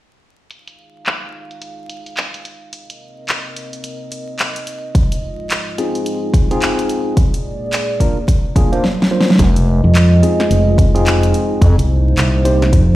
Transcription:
0.51 D#4 G#4 F5, closed hi-hat
0.68 closed hi-hat
1.06 clap, closed hi-hat
1.51 closed hi-hat
1.62 closed hi-hat
1.90 closed hi-hat
2.06 closed hi-hat
2.17 clap, closed hi-hat
2.34 closed hi-hat
2.45 closed hi-hat
2.73 C4 A#4 D#5, closed hi-hat
2.90 closed hi-hat
3.29 clap, closed hi-hat
3.56 closed hi-hat
3.73 closed hi-hat
3.84 closed hi-hat
4.12 closed hi-hat
4.39 clap, closed hi-hat
4.56 closed hi-hat
4.67 closed hi-hat
4.95 G#3 F4, kick, closed hi-hat
5.12 closed hi-hat
5.50 clap, closed hi-hat
5.78 C4 D#4 F4 G#4, closed hi-hat
5.95 closed hi-hat
6.06 closed hi-hat
6.34 kick, closed hi-hat
6.51 C4 D#4 F4 G#4, closed hi-hat
6.62 clap, closed hi-hat
6.79 closed hi-hat
6.89 closed hi-hat
7.17 A#3 G#4 D5, kick, closed hi-hat
7.34 closed hi-hat
7.73 clap, closed hi-hat
8.00 A#3 D4 F4 A#4, kick, closed hi-hat
8.28 kick, closed hi-hat
8.56 A#3 D4 F4 G#4, kick, closed hi-hat
8.72 A#3 D4 F4 C5, closed hi-hat
8.84 snare
9.02 snare
9.11 A#3 D4 F4 C5
9.21 snare
9.30 snare
9.36 F1, kick, snare, closed hi-hat
9.40 G#3 F4 D#5, snare
9.56 closed hi-hat
9.84 F2
9.95 clap, closed hi-hat
10.22 C4 D#4 F4 G#4, closed hi-hat
10.40 snare, closed hi-hat
10.50 F1, closed hi-hat
10.78 kick, closed hi-hat
10.95 C4 D#4 F4 G#4, closed hi-hat
11.07 clap, closed hi-hat
11.23 closed hi-hat
11.34 closed hi-hat
11.62 F2 A#3 D#4 C5, kick, closed hi-hat
11.78 C2, closed hi-hat
12.17 C2, clap, closed hi-hat
12.45 C4 D#4 G4 C5, closed hi-hat
12.62 snare, closed hi-hat
12.73 F2, kick, closed hi-hat

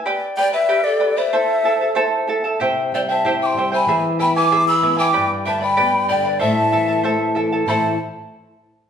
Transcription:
0.06 G4 B4 D5 G5 B5
0.37 B4 D5 G5 B5
0.53 B4 D5 E5 B5
0.69 G4 B4 D5 G5 B5
0.84 A4 D5
1.00 B4 D5 G5 B5
1.16 B4 C5 D5 E5 B5
1.33 E4 A4 C5 E5 A5
1.64 E4 A4 E5 A5
1.81 E4 A4 A5
1.95 E4 A4 C5 E5 A5
2.27 E4 A4 E5 A5
2.44 E4 A4 A5
2.60 C3 E4 G4 C5 E5 G5
2.92 G3 E4 C5 D5 E5 G5
3.09 E4 C5 E5 G5 A5
3.24 E4 G4 C5 E5 G5
3.41 G5 D6
3.46 C6
3.55 G3 E4 C5 E5
3.59 G5
3.72 E4 C5 G5 G#5 B5
3.87 E3 E4 G#4 B4 E5 G#5
4.19 B3 E4 B4 E5 G5 G#5 B5
4.36 E4 B4 G#5 D6
4.52 E4 G#4 B4 E5 G#5
4.68 B5 E6
4.82 B3 E4 B4 E5 G#5
4.97 E4 B4 G5 G#5 D6
5.13 G2 G4 B4 D5 G5 B5
5.46 D3 B4 D5 E5 G5 A5 B5
5.61 B4 D5 G5 B5
5.77 B3 G4 B4 D5 G5 B5
6.08 D3 B4 D5 G5 B5
6.25 B4 D5 B5
6.39 A2 E4 A4 C5 E5 A5
6.72 E3 E4 A4 E5 A5
6.88 E4 A4 A5
7.03 A3 E4 A4 C5 E5 A5
7.35 E3 E4 A4 E5 A5
7.52 E4 A4 A5
7.66 A2 E3 A3 E4 A4 C5 E5 B5
7.70 A5

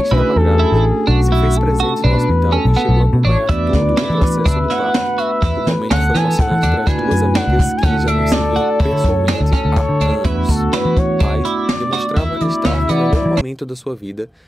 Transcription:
Already playing: C#5
0.11 B1 A3 C#4 D4 E4 F#4 G#4 B4
0.36 E2 A4
0.59 E4
0.72 A1
1.07 B1 D4 F#4
1.32 E4
1.57 A4
1.80 F#4 A4
2.04 B1 D4 B4
2.17 B2
2.29 E2
2.52 C#4 A4
2.65 B1
2.76 B3
2.88 B1
3.13 B2
3.25 A1 D4 C#5
3.49 E2 A3 B3 D4 E4 F#4 B4 D5, kick, closed hi-hat
3.73 D2, kick, snare, closed hi-hat
3.97 E4, snare, closed hi-hat
4.09 E3
4.21 kick, snare, closed hi-hat
4.46 D2 D4 E5, kick, closed hi-hat
4.70 E4 F#5, snare, closed hi-hat
4.94 snare, closed hi-hat
5.18 F#4 E5, closed hi-hat
5.42 E2 E4, kick, snare, closed hi-hat
5.66 E3, snare, closed hi-hat
5.90 D2 C#4 A4 F#5, snare, closed hi-hat
6.15 E3 B3 G#5, snare, closed hi-hat
6.39 F#5, kick, closed hi-hat
6.51 E3
6.63 E2 D4, closed hi-hat
6.87 D2 A3 D4 E4 F#4 B4 G#5, kick, closed hi-hat
7.11 F#2, closed hi-hat
7.35 D4 F#5, snare, closed hi-hat
7.47 C#2
7.59 kick, snare, closed hi-hat
7.77 G#5
7.83 D2 C#4 A4 F#5, kick, closed hi-hat
8.07 D4 E5, closed hi-hat
8.32 D5, snare, closed hi-hat
8.56 F#4, closed hi-hat
8.80 D2 E4 C#5, kick, closed hi-hat
8.92 D3
9.04 F#2, kick, closed hi-hat
9.28 D4 A4, snare, closed hi-hat
9.40 D2
9.52 C#4, kick, snare, closed hi-hat
9.65 D2
9.76 C#5, kick, closed hi-hat
9.89 D3
10.00 D2 D4, closed hi-hat
10.24 E2 A3 B3 D4 E4 F#4 B4, kick, closed hi-hat
10.49 D2 A4, kick, closed hi-hat
10.73 E4 B4, snare, closed hi-hat
10.85 E3
10.97 C#5, kick, closed hi-hat
11.20 D2 D4, kick, closed hi-hat
11.45 E4 D5, closed hi-hat
11.69 snare, closed hi-hat
11.93 F#4, snare, closed hi-hat
12.16 E2 E4 E5, kick, snare, closed hi-hat
12.40 E3 D5, closed hi-hat
12.65 D2 C#4 E5, snare, closed hi-hat
12.89 E3 B3 D5, closed hi-hat
13.13 kick, snare, closed hi-hat
13.25 E3
13.37 C2 D4 C#5, snare, closed hi-hat

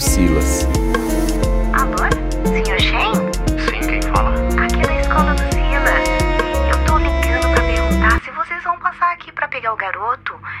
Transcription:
Already playing: D#3 F3 F4 A4 C5
0.07 C2 C4 D#4, kick, closed hi-hat, shaker
0.27 shaker
0.41 D#4, shaker
0.60 C2, closed hi-hat, shaker
0.69 C4
0.75 A#3 A4, kick, closed hi-hat, shaker
0.94 cross-stick, closed hi-hat, shaker
1.09 F1 A3 D#4, shaker
1.29 closed hi-hat, shaker
1.42 C5, kick, closed hi-hat, shaker
1.64 shaker
1.76 D#4, shaker
1.97 F1, closed hi-hat, shaker
2.10 D#4, kick, cross-stick, closed hi-hat, shaker
2.32 closed hi-hat, shaker
2.45 A4, low conga, shaker
2.65 closed hi-hat, shaker
2.79 D#4, kick, closed hi-hat, shaker
3.00 shaker
3.12 C5, low conga, shaker
3.33 F1, closed hi-hat, shaker
3.47 D#4, kick, closed hi-hat, shaker
3.68 cross-stick, closed hi-hat, shaker
3.81 D#4, shaker
4.02 closed hi-hat, shaker
4.15 A#1 A#3 C#4 F4 C5, kick, closed hi-hat, shaker
4.36 shaker
4.49 F4, shaker
4.69 A#1, closed hi-hat, shaker
4.83 C#4 C#5, kick, cross-stick, closed hi-hat, shaker
5.03 closed hi-hat, shaker
5.17 F4, low conga, shaker
5.38 closed hi-hat, shaker
5.52 F1 D#4 F4, kick, closed hi-hat, shaker
5.72 shaker
5.86 C5, shaker
6.05 F1, closed hi-hat, shaker
6.20 F4, kick, closed hi-hat, shaker
6.39 cross-stick, closed hi-hat, shaker
6.54 C2 C#5, shaker
6.73 closed hi-hat, shaker
6.88 C3 E3 G3 E4, kick, closed hi-hat, shaker
7.08 shaker
7.22 E4, shaker
7.42 C2, closed hi-hat, shaker
7.56 B4, kick, cross-stick, closed hi-hat, shaker
7.76 closed hi-hat, shaker
7.91 E4, low conga, shaker
8.10 closed hi-hat, shaker

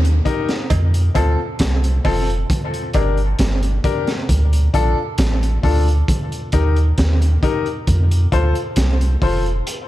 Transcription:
Already playing: D#2
0.05 closed hi-hat
0.25 D#4 G4 A#4, kick, closed hi-hat
0.49 snare, closed hi-hat
0.70 F2, kick, closed hi-hat, cowbell
0.94 closed hi-hat
1.15 D2 C4 F4 A4, kick, closed hi-hat, cowbell
1.59 C2, kick, snare, closed hi-hat
1.84 closed hi-hat
2.04 F1 C4 F4 A4, kick, open hi-hat, cowbell
2.30 closed hi-hat
2.50 kick, closed hi-hat
2.74 closed hi-hat
2.94 G1 D4 G4 A#4, kick, closed hi-hat, cowbell
3.17 closed hi-hat
3.39 G1, kick, snare, closed hi-hat
3.63 closed hi-hat
3.84 D4 G4 A#4, kick, closed hi-hat
4.07 snare, closed hi-hat
4.29 D2, kick, closed hi-hat
4.53 closed hi-hat
4.74 A#1 D4 F4 A4, kick, closed hi-hat
5.18 A1, kick, snare, closed hi-hat
5.43 closed hi-hat
5.63 D2 D4 F4 A4, kick, open hi-hat
5.88 closed hi-hat
6.08 kick, closed hi-hat
6.32 closed hi-hat
6.52 D#2 D#4 G4 A#4, kick, closed hi-hat
6.76 closed hi-hat
6.98 D#2, kick, snare, closed hi-hat
7.22 closed hi-hat
7.43 D#4 G4 A#4, kick, closed hi-hat
7.66 closed hi-hat
7.87 F2, kick, closed hi-hat
8.11 closed hi-hat
8.32 D2 F4 A4 C5, kick, closed hi-hat
8.55 closed hi-hat
8.76 C2, kick, snare, closed hi-hat
9.01 closed hi-hat
9.22 F1 F4 A4 C5, kick, open hi-hat
9.46 closed hi-hat
9.67 closed hi-hat

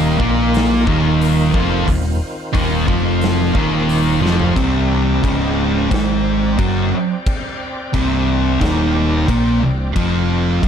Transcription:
Already playing: D#1 D#2 D#3 A#3 F4
0.19 A#1 A#2 A#3, kick
0.54 snare, open hi-hat
0.87 D#1 D#2 D#3, kick
1.21 open hi-hat
1.53 F1 F2 F3, kick
1.87 D#1 D#2 C4, kick, open hi-hat
2.54 D#1 D#2 D#3, kick, open hi-hat
2.88 F1 F2 F3, kick
3.21 snare, open hi-hat
3.55 D#1 D#2 D#3, kick
3.89 open hi-hat
4.20 F1 F2 F3
4.26 snare
4.40 floor tom
4.55 C1 C2 C3 C4 D5 G5, kick, crash
5.23 C#1 C#2 C#3, kick, crash
5.90 G#1 G#2 G#3, kick, crash
5.94 snare
6.58 F#1 F#2 F#3, kick, crash
7.27 kick, crash
7.93 C1 C2 C3, kick, crash
8.61 D#1 D#2 D#3, kick, snare, crash
9.28 A#1 A#2 A#3, kick, crash
9.60 C1 C2
9.94 F1 F2 F3 F4 G5, kick, crash
10.63 F#1 F#2 F#3, kick, crash

